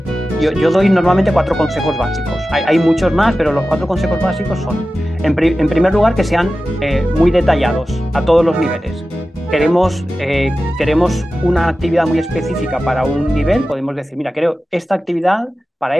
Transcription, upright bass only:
X:1
M:4/4
L:1/8
Q:"Swing" 1/4=245
K:E
V:1 name="Upright bass" clef=bass
B,,,4 A,,,2 B,,,2 | C,,4 G,,,4 | A,,,4 E,,4 | F,,,4 C,,4 |
B,,,2 B,,,2 C,,2 D,,2 | E,,4 B,,,4 | A,,,4 A,,,2 G,,,2 | F,,,4 C,,4 |
B,,,4 F,,4 | E,,4 D,,2 E,,2 | F,,4 C,,4 | B,,,4 C,,2 D,,2 |
E,,4 B,,,4 | C,,2 F,,,2 G,,,2 A,,,2 |]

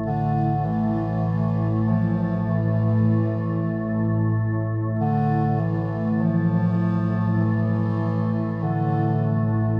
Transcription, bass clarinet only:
X:1
M:4/4
L:1/16
Q:1/4=49
K:Cmix
V:1 name="Bass clarinet" clef=bass
D,2 E,4 F,2 E,6 z2 | D,2 E,2 F,4 E,4 D,3 z |]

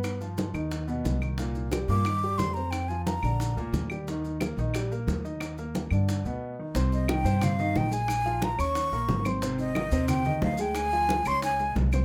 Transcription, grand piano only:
X:1
M:4/4
L:1/8
Q:1/4=179
K:Cm
V:1 name="Grand piano"
[_C_c] [F,F]2 [^D,^D]2 [=B,,=B,]2 [D,D] | [B,,B,]2 [G,G] [B,,B,] [E,E] [G,G]2 [Cc]- | [Cc] [F,F]2 [D,D]2 [B,,B,]2 [G,G] | [E,E]2 [B,B] [E,E] [G,G] [B,B]2 [Ee]- |
[Ee] [B,B]2 [D,D]2 [=B,,=B,]2 [E,E] | [C,Cc]2 [E,Ee] [C,Cc]2 [E,Ee]2 [A,Aa]- | [A,Aa] [F,Ff]2 [_D_d_d']2 [B,Bb]2 [Ccc'] | [C,Cc]2 [E,Ee] [C,Cc]2 [E,Ee]2 [A,Aa]- |
[A,Aa] [F,Ff]2 [_D_d_d']2 [A,Aa]2 [Ccc'] |]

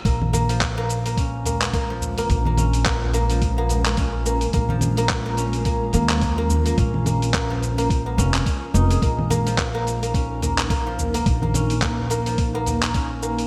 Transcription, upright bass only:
X:1
M:4/4
L:1/8
Q:"Swing 16ths" 1/4=107
K:Bbm
V:1 name="Upright bass" clef=bass
B,,,8 | B,,,8 | B,,,4- B,,, E,,3 | B,,,4- B,,, F,,, z F,,, |
B,,,8 | B,,,8 |]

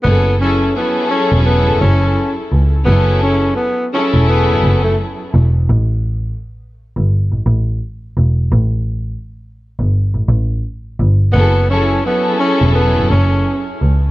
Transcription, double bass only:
X:1
M:4/4
L:1/16
Q:"Swing 16ths" 1/4=85
K:F#m
V:1 name="Double bass" clef=bass
F,,,4 z3 E,,, z F,,, F,,,2 z2 C,,2 | F,,,4 z3 E,,, z F,,, F,,,2 z2 E,,,2 | A,,,4 z3 =G,,, z A,,, A,,,2 z2 E,,,2 | A,,,4 z3 =G,,, z A,,, A,,,2 z2 G,,,2 |
F,,,4 z3 E,,, z F,,, F,,,2 z2 C,,2 |]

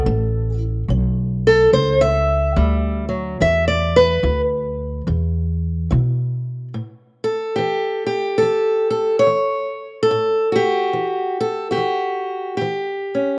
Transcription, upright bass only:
X:1
M:4/4
L:1/8
Q:"Swing" 1/4=72
K:Amix
V:1 name="Upright bass" clef=bass
A,,,2 B,,,2 C,,2 D,,2 | E,,2 D,,2 E,,2 B,,2 | z8 | z8 |]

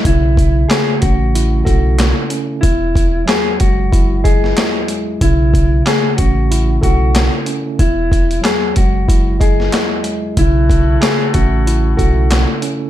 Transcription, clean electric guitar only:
X:1
M:4/4
L:1/16
Q:"Swing 16ths" 1/4=93
K:Bmix
V:1 name="Clean electric guitar"
E4 G2 F4 F3 z3 | E4 G2 F4 G6 | E4 G2 F4 F3 z3 | E4 G2 F4 G6 |
E4 G2 F4 F3 z3 |]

